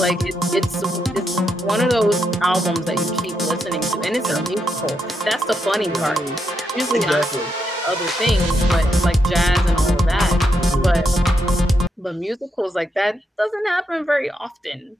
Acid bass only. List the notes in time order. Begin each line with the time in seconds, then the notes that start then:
0.10 F3
0.21 F4
0.42 F3
0.52 F4
0.74 F3
0.84 F3
1.06 C4
1.16 A3
1.38 F#3
1.48 F3
1.69 F3
1.80 F3
2.01 F3
2.12 F3
2.33 F3
2.55 F3
2.65 F3
2.86 F3
2.97 F3
3.18 F3
3.40 F3
3.50 F3
3.72 F3
3.82 F3
4.03 F3
4.25 F3
4.35 F3
4.57 F3
4.67 F3
4.89 F3
5.10 F3
5.21 F3
5.31 F3
5.52 F3
5.63 F3
5.74 F3
5.95 F3
6.06 F3
6.16 F3
6.38 F3
6.48 F3
6.59 F3
6.80 F3
7.01 F3
7.23 F3
8.29 F3
8.40 F3
8.61 F3
8.72 F3
8.93 F3
9.04 F3
9.25 F3
9.35 F3
9.57 F3
9.67 F3
9.89 F3
9.99 F3
10.21 F3
10.31 F3
10.52 F3
10.63 F3
10.84 F3
10.95 F3
11.16 F3
11.27 F3
11.48 F3
11.59 F3
11.80 F3